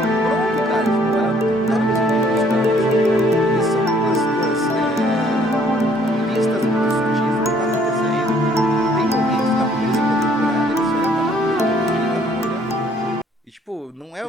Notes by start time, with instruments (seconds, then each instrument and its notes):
Already playing: kalimba E5 A5
0.03 ambient pad C3 A3 E4, kalimba A3, duduk A4
0.58 kalimba D5
0.86 kalimba A3, duduk G4
1.13 kalimba D5
1.41 kalimba A4
1.68 kalimba A3, duduk A4
1.96 kalimba E5
2.09 kalimba D5
2.23 kalimba C5
2.37 kalimba D5
2.51 kalimba A3 C5
2.64 kalimba A4
2.78 kalimba G4
2.91 kalimba A4
3.05 kalimba G4
3.19 kalimba E4
3.32 kalimba E3 E4, ambient pad E3 B3 G4, duduk A4
3.60 duduk G4
3.87 duduk E4, kalimba A5
4.15 duduk D4, kalimba E4
4.43 kalimba A5
4.70 kalimba E5
4.97 ambient pad C3 A3 E4, kalimba A3, duduk C4
5.53 kalimba D5
5.80 kalimba A3
6.08 kalimba D5
6.35 kalimba A4
6.62 ambient pad D3 A3 F4, kalimba A3 D4, duduk D4
6.91 kalimba D6
7.46 duduk F4, kalimba C6
7.74 kalimba E5
8.25 kalimba A3, duduk E4
8.30 ambient pad C3 E4
8.54 duduk E4, kalimba A5
9.08 duduk C4, kalimba G5
9.39 kalimba C5
9.92 ambient pad E3 G4, kalimba A3 E4, duduk D4
9.96 ambient pad B3
10.22 kalimba E6
10.75 duduk E4, kalimba D6
11.04 kalimba G5
11.30 duduk G4
11.59 ambient pad C3 A3 F4, kalimba A3 E5, duduk F4
11.88 kalimba E6
12.43 kalimba D6
12.71 kalimba G5